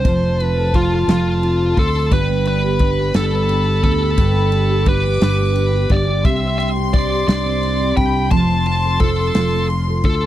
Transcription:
Already playing: steel-string acoustic guitar C3 C4 D4 C5, lead electric guitar C5
0.04 fretless electric bass F1, steel-string acoustic guitar F3 C4 F4 A4, violin section A5, kick, ride
0.24 steel-string acoustic guitar C4
0.40 steel-string acoustic guitar F4, lead electric guitar B4, ride
0.57 steel-string acoustic guitar A4
0.73 steel-string acoustic guitar F3 C4 F4 A4, lead electric guitar F4, kick, ride
0.90 steel-string acoustic guitar A4
1.08 fretless electric bass F1, steel-string acoustic guitar F3 C4 F4 A4, lead electric guitar F4, snare, ride
1.25 steel-string acoustic guitar C4
1.43 steel-string acoustic guitar F4, ride
1.61 steel-string acoustic guitar A4
1.76 fretless electric bass D2, steel-string acoustic guitar C4 F4 A4, lead electric guitar A4, violin section C6, kick, ride
1.94 steel-string acoustic guitar A4
2.11 fretless electric bass G1, steel-string acoustic guitar G2 D3 G3 B3 D4 G4, lead electric guitar B4, violin section B5, kick, ride
2.29 steel-string acoustic guitar B3
2.45 steel-string acoustic guitar D4, lead electric guitar B4, ride
2.64 steel-string acoustic guitar G4
2.79 steel-string acoustic guitar G3 B3 D4 G4, kick, ride
2.99 steel-string acoustic guitar G4
3.14 fretless electric bass G1, steel-string acoustic guitar G2 D3 G3 B3 D4 G4, lead electric guitar A4, snare, ride
3.32 steel-string acoustic guitar B3
3.49 steel-string acoustic guitar D4, ride
3.66 steel-string acoustic guitar G4
3.83 fretless electric bass D2, steel-string acoustic guitar G3 B3 D4 G4, lead electric guitar A4, kick, ride
4.01 steel-string acoustic guitar G4
4.17 fretless electric bass G1, steel-string acoustic guitar G2 D3 G3 B3 D4 G4, kick, ride
4.35 steel-string acoustic guitar B3
4.52 steel-string acoustic guitar D4, ride
4.69 steel-string acoustic guitar G4
4.85 steel-string acoustic guitar G3 B3 D4 G4, lead electric guitar B4, violin section D6, kick, ride
5.04 steel-string acoustic guitar G4
5.20 fretless electric bass G1, steel-string acoustic guitar G2 D3 G3 B3 D4 G4, lead electric guitar B4, snare, ride
5.39 steel-string acoustic guitar B3
5.56 steel-string acoustic guitar D4, ride
5.73 steel-string acoustic guitar G4
5.90 fretless electric bass G1, steel-string acoustic guitar G3 B3 D4 G4, lead electric guitar D5, kick, ride
6.06 steel-string acoustic guitar G4
6.23 fretless electric bass C2, steel-string acoustic guitar C3 G3 C4 D4 G4, lead electric guitar E5, violin section C6, kick, ride
6.42 steel-string acoustic guitar C4
6.58 steel-string acoustic guitar D4, lead electric guitar E5, ride
6.77 steel-string acoustic guitar G4
6.93 steel-string acoustic guitar G3 C4 D4 G4, lead electric guitar D5, kick, ride
7.11 steel-string acoustic guitar G4
7.28 fretless electric bass C2, steel-string acoustic guitar C3 G3 C4 D4 G4, lead electric guitar D5, snare, ride
7.45 steel-string acoustic guitar C4
7.63 steel-string acoustic guitar D4, ride
7.81 steel-string acoustic guitar G4
7.97 fretless electric bass C2, steel-string acoustic guitar C4 D4 G4, lead electric guitar G5, violin section B5, kick, ride
8.15 steel-string acoustic guitar G4
8.31 fretless electric bass F1, steel-string acoustic guitar F3 C4 F4 A4, lead electric guitar A5, violin section C6, kick, ride
8.49 steel-string acoustic guitar C4
8.66 steel-string acoustic guitar F4, lead electric guitar A5, ride
8.84 steel-string acoustic guitar A4
9.00 steel-string acoustic guitar F3 C4 F4 A4, lead electric guitar A4, kick, ride
9.19 steel-string acoustic guitar A4
9.35 fretless electric bass F1, steel-string acoustic guitar F3 C4 F4 A4, snare, ride
9.52 steel-string acoustic guitar C4
9.70 steel-string acoustic guitar F4, ride
9.88 steel-string acoustic guitar A4
10.04 fretless electric bass D2, steel-string acoustic guitar C4 F4 A4, lead electric guitar A4, kick, ride
10.22 steel-string acoustic guitar A4

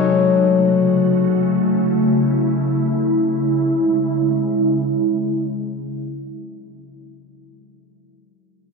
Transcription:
Already playing: ambient pad C#3 A3 F#4, harp F#3 F#4 A4 C#5
1.46 ambient pad E4
3.07 ambient pad C#3 G#3 E4

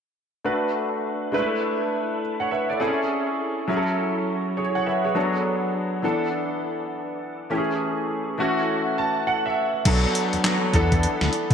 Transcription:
0.44 grand piano A3 D4 F#4 B4
1.32 grand piano G#3 D4 E4 B4
1.39 grand piano A3
2.40 grand piano C#5 F#5
2.51 grand piano B4 E5
2.70 grand piano A4 D5
2.80 grand piano C4 E4 G#4 A4
2.87 grand piano C#4
3.68 grand piano F#3 C#4 E4 G#4
3.76 grand piano A4
4.57 grand piano G#4 C#5
4.75 grand piano C#5 F#5
4.86 grand piano B4 E5
5.04 grand piano G#4 C#5
5.15 grand piano F#3 B3 D4 A4
6.02 grand piano E3 B3 D4 A4
7.50 grand piano E3 A3 C#4 G4
7.58 grand piano G#4
8.38 grand piano E3 A3 C#4 F#4
8.98 grand piano A5
9.27 grand piano F#5
9.46 grand piano E5
9.85 analog synth bass B1, grand piano F#3 B3 D4 A4, kick, closed hi-hat, crash
10.15 closed hi-hat
10.33 analog synth bass E2, closed hi-hat
10.44 grand piano F#3 B3 D4 A4, snare, clap, closed hi-hat
10.73 analog synth bass E2, grand piano E3 B3 D4 A4, kick, closed hi-hat
10.92 kick, closed hi-hat
11.03 closed hi-hat
11.21 analog synth bass D2, snare
11.33 closed hi-hat
11.51 analog synth bass B1, kick, closed hi-hat

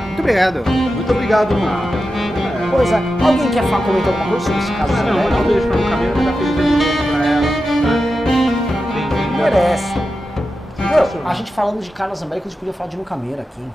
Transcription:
Already playing: viola da gamba G3, hammered dulcimer F4 G4 A#4 C5 D5, fiddle G4
0.02 frame drum
0.23 frame drum
0.45 frame drum
0.64 viola da gamba C4, fiddle C5, hammered dulcimer C5, frame drum
0.85 viola da gamba A#3, fiddle A#4, frame drum
1.07 viola da gamba G3, fiddle G4, hammered dulcimer G4, frame drum
1.28 viola da gamba G#3, hammered dulcimer G#4, fiddle G#4
1.49 viola da gamba G3, fiddle G4, hammered dulcimer G4, frame drum
1.70 viola da gamba F3, fiddle F4, hammered dulcimer F4
1.92 viola da gamba G3, fiddle G4, hammered dulcimer G4, frame drum
2.13 viola da gamba G#3, hammered dulcimer G#4, frame drum
2.34 viola da gamba G3, hammered dulcimer G4, fiddle G4, frame drum
2.55 viola da gamba F3, fiddle F4, hammered dulcimer F4
2.70 hammered dulcimer G4
2.75 viola da gamba F3, hammered dulcimer F4, fiddle F4, frame drum
3.18 viola da gamba C4, fiddle C5, hammered dulcimer C5, frame drum
3.40 viola da gamba A#3, hammered dulcimer A#4, frame drum
3.60 viola da gamba G3, hammered dulcimer G4, fiddle G4, frame drum
3.77 viola da gamba A#3, hammered dulcimer G#4
3.83 viola da gamba G#3, fiddle G#4
4.03 viola da gamba G3, hammered dulcimer G4, fiddle G4, frame drum
4.25 viola da gamba F3, hammered dulcimer F4
4.44 viola da gamba G3, hammered dulcimer G4, fiddle G4, frame drum
4.66 viola da gamba G#3, fiddle G#4, hammered dulcimer G#4, frame drum
4.87 viola da gamba G3, hammered dulcimer G4, fiddle G4, frame drum
5.09 viola da gamba G#3, hammered dulcimer G#4, frame drum
5.30 viola da gamba A#3, hammered dulcimer A#4, fiddle A#4, frame drum
5.36 viola da gamba G#3, hammered dulcimer C5
5.42 viola da gamba A#3, hammered dulcimer A#4, fiddle A#4
5.72 viola da gamba G#3, hammered dulcimer G#4, fiddle G#4, frame drum
5.93 viola da gamba A#3, fiddle A#4, hammered dulcimer A#4, frame drum
6.14 viola da gamba C4, fiddle C5, hammered dulcimer C5, frame drum
6.37 viola da gamba D4, hammered dulcimer D5
6.57 viola da gamba D4, fiddle D5, hammered dulcimer D5, frame drum
6.80 viola da gamba D#4, hammered dulcimer D#5
6.99 viola da gamba D4, hammered dulcimer D5, fiddle D5, frame drum
7.21 viola da gamba D4, fiddle D5, hammered dulcimer D5, frame drum
7.42 viola da gamba D#4, fiddle D#5, hammered dulcimer D#5, frame drum
7.63 viola da gamba D4, fiddle D5, hammered dulcimer D5
7.83 viola da gamba A#3, fiddle A#4, hammered dulcimer A#4, frame drum
8.26 viola da gamba C4, fiddle C5, hammered dulcimer C5, frame drum
8.47 viola da gamba A#3, fiddle A#4, hammered dulcimer A#4, frame drum
8.69 viola da gamba G3, fiddle G4, hammered dulcimer G4, frame drum
8.84 viola da gamba A#3
8.90 viola da gamba G#3, fiddle G#4, hammered dulcimer G#4
9.10 viola da gamba G3, fiddle G4, hammered dulcimer G4, frame drum
9.17 hammered dulcimer G4
9.24 hammered dulcimer G4
9.32 viola da gamba G3, fiddle G4, hammered dulcimer G4
9.53 frame drum
9.95 frame drum
10.16 frame drum
10.36 frame drum
10.58 frame drum
10.78 viola da gamba G3, fiddle G4, hammered dulcimer G4, frame drum

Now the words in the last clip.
Muito obrigado. Muito obrigado, Nuke. Ah, meu, é. Pois é, alguém quer fa- comentar alguma coisa sobre esse caso Ah, não, Zambelli mandar um beijo pra no Cameira, mandar feliz ano novo pra ela, né? bem-vinda. Merece. Meu, a gente falando de Carlos América, a gente podia falar de Nucameira aqui.